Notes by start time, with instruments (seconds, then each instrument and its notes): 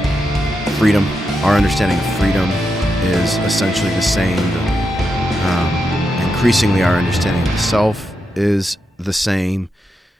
0.02 picked electric bass D2, distorted electric guitar D3 A3 D4 F4, lead electric guitar F5, kick, open hi-hat
0.34 distorted electric guitar D3 A3 D4 F4, kick, open hi-hat
0.50 distorted electric guitar A3 D4 F4
0.64 picked electric bass D2, distorted electric guitar D3 A3 D4 F4, snare, open hi-hat
0.96 distorted electric guitar D3 A3 D4 F4, open hi-hat
1.10 distorted electric guitar A3 D4 F4, snare
1.28 picked electric bass D2, lead electric guitar G5, open hi-hat
1.42 distorted electric guitar A3 D4 F4
1.57 picked electric bass D2, distorted electric guitar D3 A3 D4 F4, kick, open hi-hat
1.89 picked electric bass B1, distorted electric guitar D3 A3 D4 F4, snare, open hi-hat
2.04 distorted electric guitar A3 D4 F4
2.19 picked electric bass A1, distorted electric guitar A2 E3 A3 C4 E4, lead electric guitar E5, kick, open hi-hat
2.36 distorted electric guitar A3 C4 E4, lead electric guitar G5
2.51 picked electric bass A1, distorted electric guitar A2 E3 A3 C4 E4, lead electric guitar D5, open hi-hat
2.81 picked electric bass A1, distorted electric guitar E3 A3 C4 E4, lead electric guitar D5, kick, open hi-hat
2.98 distorted electric guitar A3 C4 E4
3.12 picked electric bass A1, distorted electric guitar A2 E3 A3 C4 E4, lead electric guitar E5, snare, open hi-hat
3.44 distorted electric guitar E3 A3 C4 E4, open hi-hat
3.60 distorted electric guitar A3 C4 E4, snare
3.76 picked electric bass A1, open hi-hat
3.90 distorted electric guitar A3 C4 E4
4.05 picked electric bass A1, distorted electric guitar E3 A3 C4 E4, kick, snare, open hi-hat
4.35 picked electric bass A1, distorted electric guitar A2 E3 A3 C4 E4, snare, open hi-hat
4.50 distorted electric guitar A3 C4 E4
4.66 distorted electric guitar E3 A3 C4 E4, lead electric guitar G5, kick, open hi-hat
4.81 distorted electric guitar A3 C4 E4
4.97 picked electric bass F1, distorted electric guitar F2 C3 F3 A3 C4 F4, lead electric guitar G5, kick, snare
5.29 distorted electric guitar F3 A3 C4 F4, lead electric guitar G5, snare
5.44 distorted electric guitar A3 C4 F4, snare
5.60 picked electric bass F1, distorted electric guitar F3 A3 C4 F4, high tom
5.90 distorted electric guitar F3 A3 C4 F4, lead electric guitar A5, high tom
6.05 distorted electric guitar A3 C4 F4, mid tom
6.20 picked electric bass F1, lead electric guitar A5, mid tom
6.36 distorted electric guitar A3 C4 F4
6.51 distorted electric guitar F3 A3 C4 F4, mid tom
6.55 picked electric bass F1
6.69 mid tom
6.81 distorted electric guitar F3 A3 C4 F4, mid tom
6.86 picked electric bass F1
6.97 distorted electric guitar A3 C4 F4
7.12 distorted electric guitar F3 A3 C4 F4, floor tom
7.16 picked electric bass F1
7.28 distorted electric guitar A3 C4 F4, floor tom
7.44 picked electric bass A1, distorted electric guitar A2 E3 A3 C4 E4, kick, crash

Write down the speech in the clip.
freedom. Our understanding of freedom is essentially the same. The um, increasingly, our understanding of the self is the same.